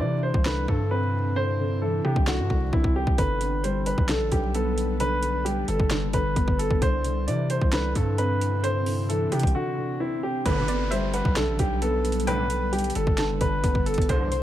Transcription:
Already playing: ambient pad C3 C4 D4 E4, grand piano D3
0.00 808-style bass C3, grand piano E3 D5
0.23 grand piano C5
0.34 808-style bass C2, kick
0.45 grand piano D3 B4, snare
0.68 808-style bass G2, grand piano D3 A4, kick
0.91 grand piano C4 B4
1.36 grand piano D3 C5
1.59 grand piano D3
1.82 grand piano E3 A4
2.04 808-style bass C3, grand piano G4
2.16 808-style bass C2, kick
2.27 grand piano D3 F#4, snare
2.39 808-style bass G2
2.50 808-style bass C2, grand piano D3, kick
2.73 808-style bass C2, grand piano C4 E4, kick
2.84 808-style bass C2, kick
2.96 grand piano G4
3.07 808-style bass C2, kick
3.18 808-style bass G1, grand piano D3 B4, ambient pad G3 A4 B4, kick, closed hi-hat
3.41 grand piano D3, closed hi-hat
3.63 grand piano G3 C5, closed hi-hat
3.86 grand piano B4, closed hi-hat
3.98 808-style bass B1, kick
4.08 grand piano D3 A4, snare, closed hi-hat
4.20 808-style bass A1
4.32 808-style bass B1, grand piano D3 G4, kick, closed hi-hat
4.55 grand piano B3 A4, closed hi-hat
4.78 closed hi-hat
5.00 grand piano D3 B4, closed hi-hat
5.22 grand piano D3, closed hi-hat
5.45 grand piano G3 G4, closed hi-hat
5.68 808-style bass G1, grand piano A4, closed hi-hat
5.80 808-style bass G1, kick
5.90 grand piano D3, snare, closed hi-hat
6.02 808-style bass F#1
6.13 808-style bass G1, grand piano D3 B4, kick, closed hi-hat
6.36 808-style bass G1, grand piano B3, kick, closed hi-hat
6.48 808-style bass G1, kick
6.59 grand piano A4, closed hi-hat
6.71 808-style bass G1, kick
6.82 808-style bass C2, ambient pad C3 C4 D4 E4, grand piano D3 C5, kick, closed hi-hat
7.04 grand piano D3, closed hi-hat
7.27 808-style bass C3, grand piano E3 D5, closed hi-hat
7.50 grand piano C5, closed hi-hat
7.61 808-style bass C2, kick
7.72 grand piano D3 B4, snare, closed hi-hat
7.95 808-style bass G2, grand piano D3 A4, kick, closed hi-hat
8.18 grand piano C4 B4, closed hi-hat
8.41 closed hi-hat
8.63 grand piano D3 C5, closed hi-hat
8.86 grand piano D3, open hi-hat
9.09 grand piano E3 A4, closed hi-hat
9.32 808-style bass C3, grand piano G4, closed hi-hat
9.39 808-style bass C2, kick, closed hi-hat
9.47 closed hi-hat
9.55 grand piano D3 F#4
9.77 grand piano D3
10.00 grand piano C4 E4
10.23 grand piano G4
10.45 808-style bass G1, analog polysynth B1 A2 D3, grand piano D3 B4, ambient pad G3 D4 A4 B4, kick, closed hi-hat, downlifter
10.68 grand piano D3, synth pluck D5, closed hi-hat
10.91 grand piano G3 C5, synth pluck E5, closed hi-hat
11.14 grand piano B4, synth pluck F#5, closed hi-hat
11.25 808-style bass B1, kick
11.36 grand piano D3 A4, snare, closed hi-hat
11.48 808-style bass A1
11.59 808-style bass B1, grand piano D3 G4, kick, closed hi-hat
11.82 grand piano B3 A4, closed hi-hat
12.05 closed hi-hat
12.12 closed hi-hat
12.20 closed hi-hat
12.27 analog polysynth B1 A2 D3, grand piano D3 B4, synth pluck G5, closed hi-hat
12.50 grand piano D3, closed hi-hat
12.72 grand piano G3 G4, closed hi-hat
12.79 closed hi-hat
12.84 closed hi-hat
12.90 closed hi-hat
12.95 808-style bass G1, grand piano A4, closed hi-hat
13.07 808-style bass G1, kick
13.18 grand piano D3, synth pluck A5, snare, closed hi-hat
13.30 808-style bass F#1
13.41 808-style bass G1, grand piano D3 B4, kick, closed hi-hat
13.64 808-style bass G1, grand piano B3, kick, closed hi-hat
13.75 808-style bass G1, kick
13.86 grand piano A4, closed hi-hat
13.94 808-style bass G1, kick, closed hi-hat
14.02 closed hi-hat
14.09 analog polysynth G1 E2 D3, 808-style bass C2, ambient pad C3 C4 E4, grand piano D3 C5, kick, closed hi-hat
14.31 grand piano D3, synth pluck C5, closed hi-hat

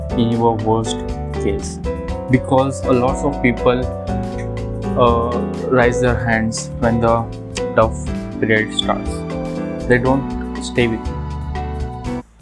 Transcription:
Already playing: tine electric piano C3 E3 F#3 C5 D5 E5
0.09 upright bass G1, nylon-string guitar G3 B3 F#4 A4, tine electric piano A3 B3 D5, kick, closed hi-hat, shaker
0.34 upright bass G1, closed hi-hat, shaker
0.59 cross-stick, closed hi-hat
0.84 nylon-string guitar B3 F#4 A4, closed hi-hat, shaker
1.08 upright bass D2, nylon-string guitar D3, kick, closed hi-hat, shaker
1.33 nylon-string guitar C#4 F4 G4, cross-stick, closed hi-hat, shaker
1.59 upright bass D#2, tine electric piano F3 G3, closed hi-hat
1.84 upright bass D#2, nylon-string guitar C4 E4 B4, tine electric piano B4, kick, closed hi-hat, shaker
2.08 upright bass F#2, nylon-string guitar F#3, tine electric piano C5, kick, cross-stick, closed hi-hat, shaker
2.33 upright bass F#2, tine electric piano C#5, closed hi-hat, shaker
2.58 tine electric piano D5, cross-stick, closed hi-hat
2.83 tine electric piano F#3 C4 E4 E5, nylon-string guitar C4 E4 B4, kick, closed hi-hat, shaker
3.08 upright bass A1, nylon-string guitar F#3, tine electric piano F#5, kick, closed hi-hat, shaker
3.33 closed hi-hat, shaker
3.57 nylon-string guitar C4 E4 B4, cross-stick, closed hi-hat, shaker
3.82 upright bass F#2, tine electric piano D5, kick, closed hi-hat, shaker
4.07 upright bass A1, nylon-string guitar A2 G3 C#4 F#4, tine electric piano G3 B3 C#4 F#4 C#5, kick, closed hi-hat, shaker
4.32 upright bass A1, tine electric piano B4, closed hi-hat, shaker
4.57 tine electric piano A4, cross-stick, closed hi-hat, shaker
4.82 nylon-string guitar G3 C#4 F#4, tine electric piano G#4, closed hi-hat, shaker
5.07 upright bass E2, nylon-string guitar E3, tine electric piano G3 B3 C#4 F#4 G4, kick, closed hi-hat, shaker
5.32 nylon-string guitar G3 C#4 F#4, tine electric piano G#4, cross-stick, closed hi-hat, shaker
5.57 tine electric piano A4, closed hi-hat, shaker
5.82 upright bass A1, nylon-string guitar C4 F#4 B4, tine electric piano B4, kick, closed hi-hat, shaker
6.07 upright bass D2, nylon-string guitar D3, tine electric piano C5, kick, cross-stick, closed hi-hat, shaker
6.32 upright bass D2, tine electric piano F#3 C4 E4, closed hi-hat, shaker
6.57 cross-stick, closed hi-hat
6.82 nylon-string guitar C4 F#4 B4, kick, closed hi-hat, shaker
7.07 upright bass A1, nylon-string guitar A2, kick, closed hi-hat, shaker
7.32 closed hi-hat, shaker
7.57 tine electric piano F#3 B3 C4 E4, nylon-string guitar C4 F#4 B4, cross-stick, closed hi-hat, shaker
7.82 upright bass D2, kick, closed hi-hat, shaker
8.06 upright bass A1, nylon-string guitar A2 G3 D4 E4, string section A4 G5 D6, kick, closed hi-hat, shaker
8.31 upright bass A1, tine electric piano G3 B3 D4, closed hi-hat, shaker
8.56 tine electric piano G4, cross-stick, closed hi-hat
8.81 nylon-string guitar G3 D4 E4, closed hi-hat, shaker
9.06 upright bass E2, nylon-string guitar E3, tine electric piano A4, kick, closed hi-hat, shaker
9.30 tine electric piano G3 B3 D4 C5, cross-stick, closed hi-hat, shaker
9.55 nylon-string guitar G3 D4 E4, tine electric piano B4, closed hi-hat
9.80 upright bass A1, kick, closed hi-hat, shaker
10.05 upright bass B1, nylon-string guitar B2 A3 D4 F#4, tine electric piano F#3 A3 B3, string section F#5 B5, kick, cross-stick, closed hi-hat, shaker
10.30 upright bass B1, closed hi-hat, shaker
10.55 cross-stick, closed hi-hat
10.80 nylon-string guitar A3 D4 F#4, kick, closed hi-hat, shaker
11.05 upright bass D2, nylon-string guitar B2, kick, closed hi-hat, shaker
11.30 closed hi-hat, shaker
11.55 nylon-string guitar A3 D4 F#4, cross-stick, closed hi-hat
11.80 upright bass B1, kick, closed hi-hat, shaker
12.04 upright bass C2, nylon-string guitar C3 B3 E4 F#4, string section E5 B5 D6, kick, closed hi-hat, shaker

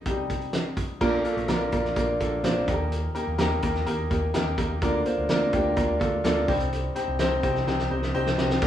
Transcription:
Already playing: grand piano C3 G3 A#3 D#4 A#4 D#5
0.06 grand piano C3 G3 D#4, kick, closed hi-hat
0.30 kick, closed hi-hat
0.41 closed hi-hat
0.53 snare, closed hi-hat
0.77 kick, closed hi-hat
1.01 picked electric bass A#1, grand piano A#2 F3 A#3 D4 F4 A#4, kick, crash
1.24 grand piano A#3 D4 F4 A4, closed hi-hat
1.37 picked electric bass A#1, closed hi-hat
1.48 picked electric bass A#1, grand piano A#3 D4 F4 A#4, snare, closed hi-hat
1.72 picked electric bass A#1, grand piano A#3 D4 F4 A#4, kick, closed hi-hat
1.85 snare
1.96 picked electric bass A#1, grand piano A#3 D4 F4 A#4, kick, closed hi-hat
2.20 picked electric bass A#1, grand piano A#3 D4 F4 A4, kick, closed hi-hat
2.43 picked electric bass A#1, grand piano A#3 D4 F4 C5, snare, closed hi-hat
2.68 picked electric bass D#2, grand piano A#2 A#3 D#4 G4 A4, kick, closed hi-hat
2.74 grand piano A#4
2.92 closed hi-hat
3.15 grand piano A#3 D#4 G4 A#4, closed hi-hat
3.27 picked electric bass D#2
3.38 picked electric bass D#2, grand piano A#3 D#4 G4 A#4, snare, closed hi-hat
3.62 picked electric bass D#2, grand piano A#3 D#4 G4 A#4, kick, closed hi-hat
3.75 snare
3.86 picked electric bass D#2, grand piano A#3 D#4 G4 A#4, closed hi-hat
4.10 picked electric bass D#2, grand piano A#3 D#4 G4 A#4, kick, closed hi-hat
4.34 picked electric bass D#2, grand piano A#3 D#4 G4 A#4, snare, closed hi-hat
4.58 picked electric bass D#2, grand piano A#3 D#4 G4 A#4, kick, closed hi-hat
4.82 picked electric bass D2, grand piano D3 A#3 D4 F4 A#4, kick, closed hi-hat
5.05 grand piano A#3 D4 F4 C5, closed hi-hat
5.18 picked electric bass D2
5.29 picked electric bass D2, grand piano A#3 D4 F4 A#4, snare, closed hi-hat
5.53 picked electric bass D2, grand piano A#3 D4 F4 G4, kick, closed hi-hat
5.76 picked electric bass D2, grand piano A#3 D4 F4 A#4, kick, closed hi-hat
6.00 picked electric bass D2, grand piano A#3 D4 F4 A4, kick, closed hi-hat
6.24 picked electric bass D2, grand piano A#3 D4 F4 A4, snare, closed hi-hat
6.48 picked electric bass C2, grand piano G2 C4 D#4 G4 C5, kick, open hi-hat
6.60 closed hi-hat
6.73 closed hi-hat
6.95 grand piano C4 D#4 G4 C5, closed hi-hat
7.08 picked electric bass C2
7.19 picked electric bass C2, grand piano C4 D#4 G4 C5, snare, closed hi-hat
7.43 picked electric bass C2, grand piano C4 D#4 G4 C5, kick, closed hi-hat
7.55 snare
7.67 picked electric bass C2, grand piano C4 D#4 G4 C5, snare
7.79 snare
7.91 picked electric bass C2, grand piano C4 D#4 G4 C5
8.03 snare
8.15 picked electric bass C2, grand piano C4 D#4 G4 C5 G5
8.27 snare
8.38 picked electric bass C2, grand piano C4 D#4 G4 C5 D#5, snare
8.50 snare
8.62 picked electric bass A#1, grand piano A#2 F3 D4 F4 A#4 D5, kick, crash

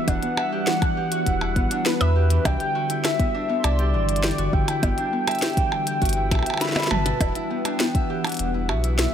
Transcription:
Already playing: harp E3 B3 E4 F#4 E5, analog synth pad E3 G3 B3 B4
0.08 sub bass E1, harp D4, soft synth lead F#5, kick, closed hi-hat, percussion blips
0.23 harp B3, closed hi-hat
0.37 harp E5, percussion blips
0.52 harp G4
0.67 harp E3, snare, closed hi-hat
0.82 kick, closed hi-hat, percussion blips
0.97 harp G4
1.12 harp F#4, closed hi-hat
1.26 sub bass E1, harp E4, kick, closed hi-hat
1.41 harp E4, percussion blips
1.56 sub bass A1, harp B3, kick, closed hi-hat
1.71 harp D4, closed hi-hat
1.86 harp B3, soft synth lead B4, snare, closed hi-hat
2.01 sub bass E2, harp E5, closed hi-hat, percussion blips
2.16 harp G4
2.30 harp E3, closed hi-hat
2.45 sub bass C2, analog synth pad D3, soft synth lead G5, kick, closed hi-hat, percussion blips
2.60 harp G4, closed hi-hat
2.75 harp F#4
2.90 harp E4, closed hi-hat
3.05 harp E4, soft synth lead E5, snare, closed hi-hat, percussion blips
3.20 harp B3, kick, closed hi-hat
3.34 harp D4
3.43 analog synth pad C6
3.49 harp B3
3.64 sub bass C2, soft synth lead D5, harp E5, closed hi-hat, percussion blips
3.79 harp G4, closed hi-hat
3.94 sub bass G1, harp E3
4.09 closed hi-hat
4.16 closed hi-hat
4.24 harp G4, snare, closed hi-hat
4.31 closed hi-hat
4.38 sub bass G1, harp F#4, closed hi-hat
4.53 sub bass G1, harp E4, soft synth lead G5, kick
4.68 harp E4, closed hi-hat, percussion blips
4.83 sub bass G1, harp B3, kick, closed hi-hat, percussion blips
4.98 harp D4, closed hi-hat
5.13 harp B3
5.28 analog synth pad B3, harp E5, closed hi-hat, percussion blips
5.31 closed hi-hat
5.35 closed hi-hat
5.39 snare, closed hi-hat
5.42 harp G4, analog synth pad G5, closed hi-hat
5.50 closed hi-hat
5.53 harp E3, kick, closed hi-hat
5.57 closed hi-hat
5.72 percussion blips
5.80 analog synth pad B4
5.87 harp G4, closed hi-hat
6.02 sub bass G1, harp F#4, kick, closed hi-hat
6.05 closed hi-hat
6.09 closed hi-hat
6.13 harp E4, closed hi-hat
6.31 sub bass B1, harp E5, kick, snare, closed hi-hat, percussion blips
6.35 percussion blips
6.39 percussion blips
6.43 harp E5, closed hi-hat, percussion blips
6.50 percussion blips
6.54 percussion blips
6.57 harp E4, soft synth lead B5, snare, closed hi-hat, percussion blips
6.65 snare
6.69 snare
6.72 snare
6.76 harp D4, snare, percussion blips
6.80 snare
6.83 snare, closed hi-hat
6.87 sub bass G1, harp B4, soft synth lead A5, snare, mid tom, percussion blips
7.06 harp E4, snare, closed hi-hat
7.21 sub bass E1, analog synth pad E3, harp E4, kick, closed hi-hat, percussion blips
7.35 harp E4, closed hi-hat
7.50 harp B3, soft synth lead G5
7.65 harp D4, closed hi-hat, percussion blips
7.80 harp B3, snare, closed hi-hat
7.95 harp E5, kick, closed hi-hat
8.10 harp G4, soft synth lead F#5
8.24 harp E3, closed hi-hat, percussion blips
8.27 closed hi-hat
8.29 closed hi-hat
8.32 closed hi-hat
8.34 closed hi-hat
8.37 closed hi-hat
8.39 sub bass E1, closed hi-hat
8.54 harp E4
8.69 sub bass B1, harp F#4, soft synth lead E5, percussion blips
8.84 harp E4, closed hi-hat
8.99 harp E4, snare, closed hi-hat

